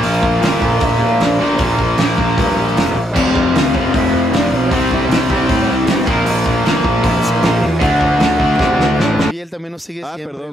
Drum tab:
CC |--------|--------|x-------|--------|
HH |o-o-o-o-|o-o-o-o-|--o-o-o-|o-o-o-o-|
SD |--o---o-|--o---o-|--o---o-|--o---o-|
BD |-o-oo---|oo-oo---|oo-oo---|oo-oo--o|

CC |--------|--------|
HH |o-o-o-o-|o-o-----|
SD |--o---o-|--o-oooo|
BD |-o-oo---|oo-oo---|